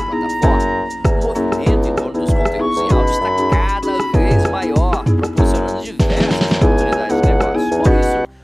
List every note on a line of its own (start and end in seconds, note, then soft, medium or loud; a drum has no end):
0.00 0.14 B5 loud
0.12 0.34 B3 medium
0.12 0.34 D#4 medium
0.12 0.34 E4 medium
0.12 0.34 G#4 medium
0.12 1.36 A#5 loud
0.29 shaker medium
0.42 0.84 F#2 loud
0.42 1.29 A#3 medium
0.42 1.29 C#4 medium
0.42 1.29 E4 medium
0.42 1.29 G#4 loud
0.42 kick loud
0.42 shaker medium
0.60 shaker medium
0.90 shaker medium
1.05 1.31 E2 medium
1.05 kick loud
1.05 cross-stick medium
1.05 shaker medium
1.21 shaker medium
1.35 1.62 F#2 medium
1.35 1.58 A#3 medium
1.35 1.58 C#4 medium
1.35 1.58 E4 medium
1.35 1.58 G#4 medium
1.35 shaker medium
1.52 cross-stick medium
1.52 shaker soft
1.66 2.07 C#2 loud
1.66 2.10 B3 loud
1.66 2.10 D#4 medium
1.66 2.11 E4 medium
1.66 2.11 G#4 loud
1.66 kick loud
1.66 shaker medium
1.83 shaker medium
1.97 cross-stick loud
1.97 shaker medium
2.14 2.67 E2 medium
2.14 2.34 B3 medium
2.14 2.35 D#4 medium
2.14 2.35 E4 medium
2.14 2.35 G#4 medium
2.14 shaker medium
2.28 2.62 E5 loud
2.28 kick loud
2.28 shaker medium
2.45 cross-stick loud
2.45 shaker soft
2.59 2.81 B3 medium
2.59 2.81 D#4 medium
2.59 2.82 E4 medium
2.59 2.82 G#4 medium
2.59 2.93 C#6 loud
2.76 2.92 E2 medium
2.76 shaker medium
2.90 3.17 B2 loud
2.90 3.34 C#4 medium
2.90 3.34 D#4 medium
2.90 3.34 F#4 medium
2.90 3.34 G#4 loud
2.90 3.84 B5 loud
2.90 kick loud
2.90 shaker medium
3.07 shaker medium
3.21 3.62 F#2 medium
3.38 3.58 C#4 medium
3.38 3.58 D#4 medium
3.38 3.58 F#4 medium
3.38 3.58 G#4 medium
3.38 shaker medium
3.52 kick loud
3.52 cross-stick medium
3.52 shaker medium
3.69 shaker medium
3.83 4.05 C#4 medium
3.83 4.05 D#4 medium
3.83 4.05 F#4 medium
3.83 4.05 G#4 medium
3.83 4.17 B5 loud
3.83 shaker medium
4.00 cross-stick medium
4.00 shaker soft
4.14 4.55 C#2 loud
4.14 4.58 B3 medium
4.14 4.58 D#4 medium
4.14 4.58 E4 medium
4.14 4.58 G#4 loud
4.14 4.76 G#5 medium
4.14 kick loud
4.14 shaker medium
4.31 mid tom loud
4.31 shaker medium
4.45 cross-stick loud
4.45 shaker medium
4.62 4.82 B3 medium
4.62 4.82 D#4 medium
4.62 4.82 E4 medium
4.62 4.82 G#4 medium
4.62 shaker soft
4.76 kick loud
4.76 shaker medium
4.93 cross-stick loud
4.93 shaker soft
5.06 5.29 B3 medium
5.06 5.29 D#4 medium
5.06 5.29 E4 medium
5.06 5.29 G#4 medium
5.06 mid tom medium
5.06 shaker medium
5.23 cross-stick medium
5.23 shaker medium
5.37 5.79 F#2 loud
5.37 6.10 A#3 medium
5.37 6.10 C#4 medium
5.37 6.10 E4 medium
5.37 6.10 G#4 loud
5.37 kick loud
5.37 shaker medium
5.55 shaker medium
5.68 shaker medium
5.85 shaker medium
6.00 6.26 E2 medium
6.00 kick loud
6.00 snare medium
6.00 shaker medium
6.10 snare medium
6.16 6.37 A#3 medium
6.16 6.37 C#4 medium
6.16 6.37 E4 medium
6.16 6.37 G#4 medium
6.16 snare medium
6.16 shaker medium
6.31 6.57 F#2 medium
6.31 snare medium
6.31 shaker medium
6.41 snare loud
6.48 snare medium
6.48 shaker soft
6.61 7.02 C#2 loud
6.61 7.05 B3 loud
6.61 7.05 D#4 medium
6.61 7.05 E4 medium
6.61 7.05 G#4 loud
6.61 7.12 G#5 loud
6.61 kick loud
6.61 shaker medium
6.78 shaker medium
6.92 cross-stick loud
6.92 shaker medium
7.09 7.62 C#2 loud
7.09 7.29 B3 medium
7.09 7.29 D#4 medium
7.09 7.30 E4 medium
7.09 7.30 G#4 medium
7.09 7.57 F#5 loud
7.09 shaker medium
7.23 kick loud
7.23 shaker medium
7.41 cross-stick loud
7.41 shaker soft
7.54 7.76 B3 medium
7.54 7.76 D#4 medium
7.54 7.76 E4 medium
7.54 7.77 G#4 medium
7.54 7.80 G#5 medium
7.71 7.83 E2 medium
7.71 shaker medium
7.80 7.88 G#5 medium
7.84 8.25 B2 loud
7.84 8.25 C#4 loud
7.84 8.25 D#4 medium
7.84 8.25 F#4 medium
7.84 8.25 G#4 loud
7.84 8.25 F#5 loud
7.84 kick loud
7.84 shaker medium
8.02 shaker medium